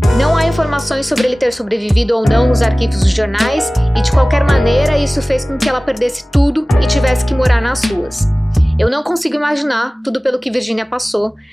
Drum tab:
CC |x-----|------|------|------|
HH |xxxxxx|xxxxxx|xxxxxx|xxxxxx|
SD |---o--|---o--|---o--|---o--|
BD |o----o|o-o--o|o----o|o-o--o|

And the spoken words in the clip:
Não há informações sobre ele ter sobrevivido ou não nos arquivos dos jornais, e de qualquer maneira isso fez com que ela perdesse tudo e tivesse que morar nas ruas. Eu não consigo imaginar tudo pelo que Virginia passou,